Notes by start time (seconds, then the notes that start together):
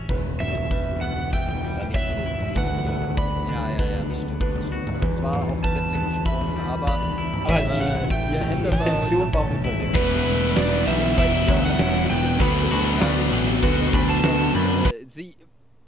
0.08 E1 E2 G3 B3 E4 B4 E5, kick, floor tom
0.40 B2 E5, mid tom
0.55 floor tom
0.71 G3 B4, kick
1.01 B3 F#5, floor tom
1.33 E3 E5 G5, kick
1.49 floor tom
1.64 G3
1.94 B3 C#5 E5, kick
2.10 floor tom
2.26 E4
2.40 mid tom
2.55 D2 D3 F#3 B3 D4 B4 D5 F#5, kick, floor tom
2.87 B3, mid tom
3.02 floor tom
3.17 B3 D5 B5, kick
3.48 D4, floor tom
3.79 D3 B4, kick
3.94 floor tom
4.11 B3
4.41 D4 B4, kick
4.56 floor tom
4.72 F#4
4.87 mid tom
5.02 E2 G3 E4 B4 E5, kick, floor tom
5.33 B2, mid tom
5.49 floor tom
5.64 G3 B4 A5, kick
5.95 B3, floor tom
6.25 E3 E5 B5, kick
6.41 floor tom
6.56 G3
6.87 B3 D5 B5, kick
7.03 floor tom
7.18 E4
7.34 mid tom
7.48 A1 A2 A3 C#4 C#5 E5, kick, floor tom
7.80 E3 F#5
7.95 floor tom
8.10 A3 E5 G5, kick
8.41 C#4, floor tom, mid tom
8.71 E3 C#5 A5, kick, snare
8.87 snare
9.02 A3, high tom
9.18 high tom
9.33 C#4 C#5, kick, mid tom
9.49 mid tom
9.64 E4, floor tom
9.80 floor tom
9.94 E1 E2 B2 E3 G3 B3 E4 B4 E5, kick, crash
10.25 E1 E4, crash
10.56 E1 B3 B4 D5, snare, crash
10.85 B1 E3 G3 B3 E4 E5, crash
11.18 E1 E4 E5, kick, crash
11.48 D2 B3, kick, crash
11.65 F#5
11.79 E1 E4 C#5, snare, crash
12.10 E1 B3 G5, crash
12.39 D2 B2 D3 F#3 B3 D4 F#4 B4 D5 B5, kick, crash
12.70 D2 F#4, crash
13.01 D2 D4 D5, snare, crash
13.31 A1 D3 F#3 B3 F#4, crash
13.62 D2 F#4 B4, kick, crash
13.93 D2 D4 B5, kick, crash
14.09 A5
14.24 D2 F#4 B4, snare, crash
14.55 F#2 D4 B5, crash
14.84 E1 E2 B2 E3 G3 B3 E4 B4 B5, kick, crash